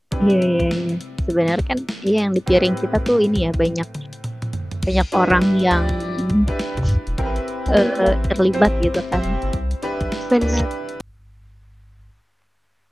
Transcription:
0.11 2.43 C3 medium
0.11 2.43 D4 medium
0.11 2.44 E4 medium
0.11 2.44 G4 medium
0.11 2.44 B4 medium
0.11 kick loud
0.11 closed hi-hat medium
0.30 closed hi-hat medium
0.42 closed hi-hat medium
0.60 kick medium
0.60 closed hi-hat soft
0.71 snare loud
0.71 closed hi-hat medium
0.89 closed hi-hat soft
1.01 closed hi-hat medium
1.18 kick medium
1.18 closed hi-hat soft
1.30 closed hi-hat medium
1.48 snare medium
1.48 closed hi-hat medium
1.59 kick medium
1.59 closed hi-hat medium
1.77 closed hi-hat medium
1.89 snare loud
1.89 closed hi-hat medium
2.07 closed hi-hat medium
2.18 closed hi-hat medium
2.36 closed hi-hat soft
2.46 4.78 A2 medium
2.46 4.79 C4 medium
2.46 4.79 E4 medium
2.46 4.79 G4 medium
2.46 4.79 B4 medium
2.46 kick loud
2.46 closed hi-hat medium
2.65 closed hi-hat medium
2.77 closed hi-hat medium
2.95 kick medium
2.95 closed hi-hat soft
3.06 snare loud
3.06 closed hi-hat medium
3.24 closed hi-hat soft
3.36 kick medium
3.36 closed hi-hat medium
3.54 kick medium
3.54 closed hi-hat medium
3.65 closed hi-hat medium
3.65 high tom medium
3.83 closed hi-hat medium
3.94 closed hi-hat medium
3.94 mid tom medium
4.13 closed hi-hat medium
4.24 closed hi-hat medium
4.24 mid tom medium
4.42 closed hi-hat soft
4.42 mid tom medium
4.53 closed hi-hat medium
4.53 floor tom loud
4.71 closed hi-hat soft
4.71 floor tom medium
4.83 5.04 C2 loud
4.83 kick loud
4.83 closed hi-hat medium
4.83 crash medium
5.00 closed hi-hat medium
5.12 5.65 D4 medium
5.12 5.65 E4 medium
5.12 5.65 G4 medium
5.12 5.65 B4 loud
5.12 closed hi-hat medium
5.30 5.38 B1 medium
5.30 kick medium
5.30 closed hi-hat soft
5.42 snare loud
5.42 closed hi-hat medium
5.59 closed hi-hat soft
5.71 5.92 D2 medium
5.71 6.35 D4 medium
5.71 6.35 E4 medium
5.71 6.36 G4 medium
5.71 6.36 D5 loud
5.71 closed hi-hat medium
5.89 kick medium
5.89 closed hi-hat medium
6.00 closed hi-hat medium
6.19 closed hi-hat medium
6.30 6.51 C2 medium
6.30 kick medium
6.30 closed hi-hat medium
6.47 7.10 D4 medium
6.47 7.10 E4 medium
6.47 7.10 G4 medium
6.47 7.10 B4 medium
6.47 kick medium
6.47 closed hi-hat medium
6.59 snare loud
6.59 closed hi-hat medium
6.77 6.86 C3 loud
6.77 kick loud
6.77 closed hi-hat medium
6.89 closed hi-hat medium
7.07 7.15 E1 medium
7.07 closed hi-hat soft
7.18 7.39 A1 loud
7.18 7.70 C4 medium
7.18 7.71 E4 medium
7.18 7.71 G4 medium
7.18 7.27 A#4 medium
7.18 kick loud
7.18 closed hi-hat medium
7.25 7.74 B4 medium
7.36 closed hi-hat medium
7.48 closed hi-hat medium
7.66 7.74 C2 medium
7.66 closed hi-hat medium
7.76 8.41 C4 medium
7.76 8.41 E4 medium
7.76 8.41 G4 medium
7.76 8.41 B4 medium
7.76 snare loud
7.76 closed hi-hat medium
7.95 closed hi-hat soft
8.06 8.27 A1 medium
8.06 closed hi-hat medium
8.24 kick medium
8.24 closed hi-hat medium
8.36 closed hi-hat medium
8.53 9.02 C4 medium
8.53 9.02 E4 medium
8.53 9.03 G4 medium
8.53 9.03 C5 loud
8.53 closed hi-hat medium
8.65 8.86 A1 medium
8.65 closed hi-hat medium
8.83 kick medium
8.83 closed hi-hat medium
8.94 snare loud
8.94 closed hi-hat medium
9.12 9.21 A1 loud
9.12 9.53 C4 medium
9.12 9.53 E4 medium
9.12 9.54 G4 medium
9.12 9.54 C5 loud
9.12 kick medium
9.12 closed hi-hat medium
9.24 9.37 F1 loud
9.24 closed hi-hat medium
9.42 9.51 G1 loud
9.42 closed hi-hat soft
9.53 9.74 C2 loud
9.53 kick loud
9.53 closed hi-hat medium
9.71 closed hi-hat medium
9.82 10.35 D4 medium
9.82 10.35 E4 medium
9.82 10.35 G4 medium
9.82 10.36 B4 loud
9.82 closed hi-hat medium
10.01 10.09 B1 medium
10.01 kick medium
10.01 closed hi-hat medium
10.12 snare loud
10.12 closed hi-hat medium
10.30 closed hi-hat soft
10.41 10.63 D2 medium
10.41 11.01 D4 medium
10.41 11.01 E4 medium
10.41 11.01 G4 medium
10.41 11.01 B4 loud
10.41 closed hi-hat medium
10.59 kick medium
10.59 closed hi-hat medium
10.71 closed hi-hat medium
10.89 closed hi-hat medium

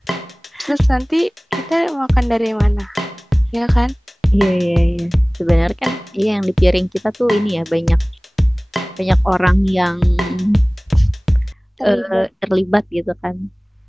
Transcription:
0.07 cross-stick loud
0.07 closed hi-hat medium
0.29 closed hi-hat soft
0.44 closed hi-hat medium
0.66 closed hi-hat soft
0.80 kick loud
0.80 closed hi-hat medium
1.00 closed hi-hat soft
1.19 closed hi-hat medium
1.37 closed hi-hat medium
1.53 cross-stick loud
1.53 closed hi-hat medium
1.72 closed hi-hat medium
1.88 closed hi-hat medium
2.09 kick medium
2.09 closed hi-hat soft
2.22 closed hi-hat medium
2.46 closed hi-hat soft
2.60 kick medium
2.60 closed hi-hat medium
2.80 closed hi-hat soft
2.95 cross-stick loud
2.95 closed hi-hat medium
3.18 closed hi-hat soft
3.32 kick medium
3.32 closed hi-hat medium
3.54 closed hi-hat soft
3.69 kick medium
3.69 closed hi-hat medium
3.89 closed hi-hat soft
4.08 closed hi-hat medium
4.24 kick medium
4.24 closed hi-hat medium
4.41 cross-stick loud
4.41 closed hi-hat medium
4.60 closed hi-hat medium
4.76 kick medium
4.76 closed hi-hat medium
4.99 closed hi-hat medium
5.11 kick medium
5.11 closed hi-hat medium
5.35 closed hi-hat soft
5.49 kick medium
5.49 closed hi-hat medium
5.69 closed hi-hat soft
5.84 cross-stick loud
5.84 closed hi-hat medium
6.07 closed hi-hat soft
6.22 closed hi-hat medium
6.43 closed hi-hat soft
6.58 kick medium
6.58 closed hi-hat medium
6.78 closed hi-hat soft
6.96 closed hi-hat medium
7.15 closed hi-hat soft
7.30 cross-stick loud
7.30 closed hi-hat medium
7.49 closed hi-hat medium
7.66 closed hi-hat medium
7.88 kick medium
7.88 closed hi-hat soft
8.00 closed hi-hat medium
8.24 closed hi-hat soft
8.38 kick medium
8.38 closed hi-hat medium
8.58 closed hi-hat soft
8.74 cross-stick loud
8.74 closed hi-hat medium
8.96 closed hi-hat soft
9.10 kick medium
9.10 closed hi-hat medium
9.32 closed hi-hat soft
9.47 kick loud
9.47 closed hi-hat medium
9.68 closed hi-hat soft
9.86 closed hi-hat medium
10.02 kick loud
10.02 closed hi-hat soft
10.19 cross-stick loud
10.19 closed hi-hat medium
10.39 closed hi-hat medium
10.55 kick medium
10.55 closed hi-hat medium
10.77 closed hi-hat medium
10.90 kick medium
10.90 closed hi-hat medium
11.14 closed hi-hat soft
11.28 kick medium
11.28 closed hi-hat medium
11.48 closed hi-hat soft

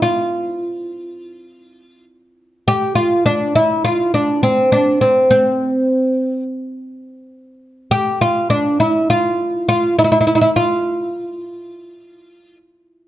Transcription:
0.02 2.04 F4 medium
2.68 2.95 G4 loud
2.95 3.25 F4 medium
3.26 3.55 D4 medium
3.55 3.84 E4 medium
3.85 4.14 F4 medium
4.14 4.42 D4 medium
4.43 4.72 C4 medium
4.72 4.99 D4 medium
5.01 5.29 C4 medium
5.30 6.43 C4 medium
7.91 8.21 G4 loud
8.21 8.50 F4 medium
8.50 8.77 D4 medium
8.80 9.09 E4 medium
9.10 9.67 F4 medium
9.69 9.98 F4 medium
9.99 10.03 E4 medium
10.04 10.11 E4 medium
10.12 10.19 E4 medium
10.21 10.26 E4 medium
10.27 10.34 E4 medium
10.35 10.40 E4 medium
10.41 10.48 E4 medium
10.56 12.57 F4 medium

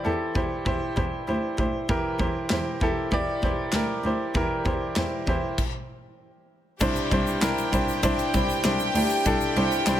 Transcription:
0.00 0.32 E3 medium
0.00 0.04 E4 medium
0.00 0.30 E4 medium
0.00 0.04 G4 medium
0.00 0.37 C5 medium
0.00 3.13 D5 medium
0.04 0.13 E2 medium
0.04 0.30 G4 medium
0.04 0.30 A4 medium
0.35 0.43 E2 medium
0.35 0.61 E4 medium
0.35 0.61 G4 medium
0.35 0.62 C5 medium
0.35 kick medium
0.65 0.74 E2 medium
0.65 0.91 E4 medium
0.65 0.92 G4 medium
0.65 0.92 C5 loud
0.65 kick medium
0.96 1.05 E2 medium
0.96 1.22 E4 medium
0.96 1.22 G4 medium
0.96 1.23 C5 medium
0.96 kick medium
1.28 1.36 D2 medium
1.28 1.53 E4 medium
1.28 1.53 G4 medium
1.28 1.54 C5 medium
1.58 1.66 D2 medium
1.58 1.84 E4 medium
1.58 1.84 G4 medium
1.58 1.85 C5 medium
1.58 kick medium
1.89 1.97 E2 medium
1.89 2.78 E3 medium
1.89 2.15 E4 medium
1.89 2.15 G4 medium
1.89 2.15 A#4 loud
1.89 kick loud
2.19 2.28 E2 medium
2.19 2.45 E4 medium
2.19 2.45 G4 medium
2.19 2.45 C5 medium
2.19 kick medium
2.50 2.59 E2 medium
2.50 2.76 E4 medium
2.50 2.76 G4 medium
2.50 2.77 C5 medium
2.50 snare loud
2.50 clap medium
2.81 2.89 E2 medium
2.81 3.07 E4 medium
2.81 3.07 G4 medium
2.81 3.07 A4 medium
2.81 kick medium
3.12 3.20 E2 medium
3.12 3.38 E4 loud
3.12 3.38 G4 medium
3.12 3.38 D5 loud
3.12 kick medium
3.42 3.50 E2 medium
3.42 3.68 E4 medium
3.42 3.69 G4 medium
3.42 3.69 C5 medium
3.42 kick medium
3.72 3.82 D2 medium
3.72 3.99 E4 medium
3.72 4.00 G4 medium
3.72 4.00 A#4 medium
3.72 snare medium
3.72 clap medium
4.04 4.12 D2 medium
4.04 4.30 E4 medium
4.04 4.30 G4 medium
4.04 4.31 C5 medium
4.35 4.43 E2 medium
4.35 5.24 E3 medium
4.35 4.61 E4 medium
4.35 4.61 G4 medium
4.35 4.61 A#4 loud
4.35 kick medium
4.65 4.74 E2 medium
4.65 4.91 E4 medium
4.65 4.91 G4 medium
4.65 4.92 C5 medium
4.65 kick medium
4.96 5.05 E2 medium
4.96 5.22 E4 medium
4.96 5.22 G4 medium
4.96 5.23 C5 medium
4.96 snare loud
4.96 clap medium
5.27 5.35 E2 medium
5.27 5.53 E4 medium
5.27 5.53 G4 medium
5.27 5.53 C5 medium
5.27 kick medium
5.58 kick medium
5.58 crash medium
6.80 6.89 C2 loud
6.80 7.69 G2 medium
6.80 7.06 D4 loud
6.80 7.06 E4 medium
6.80 9.99 G4 medium
6.80 7.07 C5 loud
6.80 9.99 G5 loud
6.80 kick loud
6.80 crash medium
6.80 shaker medium
6.96 shaker medium
7.11 7.20 C2 loud
7.11 7.37 D4 medium
7.11 7.37 E4 medium
7.11 7.37 C5 medium
7.11 kick medium
7.11 ride medium
7.27 shaker soft
7.41 7.49 C2 medium
7.41 7.67 D4 medium
7.41 7.67 E4 medium
7.41 7.68 A#4 medium
7.41 snare loud
7.41 clap medium
7.41 ride medium
7.41 shaker medium
7.58 ride soft
7.58 shaker soft
7.73 7.81 C2 medium
7.73 7.98 D4 medium
7.73 7.98 E4 medium
7.73 7.98 C5 medium
7.73 kick medium
7.73 ride medium
7.73 shaker medium
7.88 shaker soft
8.03 8.11 C2 loud
8.03 8.28 D4 loud
8.03 8.29 E4 loud
8.03 8.29 C5 loud
8.03 kick medium
8.03 ride medium
8.03 shaker medium
8.19 ride soft
8.19 shaker soft
8.34 8.42 C2 medium
8.34 8.59 D4 medium
8.34 8.60 E4 medium
8.34 8.60 C5 medium
8.34 kick medium
8.34 ride medium
8.34 shaker soft
8.50 shaker soft
8.64 8.72 C2 loud
8.64 8.90 D4 medium
8.64 8.90 E4 medium
8.64 8.90 C5 medium
8.64 snare loud
8.64 clap medium
8.64 ride medium
8.64 shaker medium
8.80 shaker medium
8.94 9.03 D2 medium
8.94 9.20 D4 medium
8.94 9.20 E4 medium
8.94 9.21 G4 medium
8.94 open hi-hat medium
8.94 ride medium
9.10 shaker medium
9.25 9.34 C2 medium
9.25 9.99 G2 medium
9.25 9.51 D4 loud
9.25 9.51 E4 medium
9.25 9.52 A4 loud
9.25 kick loud
9.25 hi-hat pedal medium
9.25 ride medium
9.25 shaker medium
9.41 shaker medium
9.56 9.65 C2 loud
9.56 9.81 D4 medium
9.56 9.82 E4 medium
9.56 9.82 C5 medium
9.56 ride medium
9.72 shaker soft
9.86 9.95 C2 medium
9.86 9.99 D4 medium
9.86 9.99 E4 medium
9.86 9.99 C5 medium
9.86 snare loud
9.86 clap medium
9.86 ride medium
9.86 shaker medium

